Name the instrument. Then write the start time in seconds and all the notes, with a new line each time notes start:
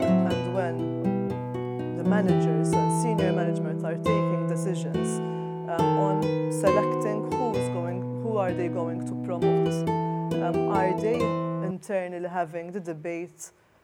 nylon-string guitar
Already playing: A2 C4 F#4
0.02 E5
0.07 F#3
0.30 B2 B4
0.55 G4
0.79 E4
1.04 G3
1.30 B2
1.54 F#4
1.79 D#4
2.05 F#3
2.28 E3 G4
2.73 A4
3.18 G3 E4 B4
4.06 E3 C5
4.94 A3 F#4
5.79 D#3 A4
6.22 B4
6.67 B3 F#4 C5
7.32 A4
7.54 B2 B4
8.48 B3 D#4
9.42 E3 G4
9.66 B4
9.87 A4
10.31 B3 E4 B4
10.54 G4
10.75 A4
10.98 B4
11.14 D5
11.20 E3 C5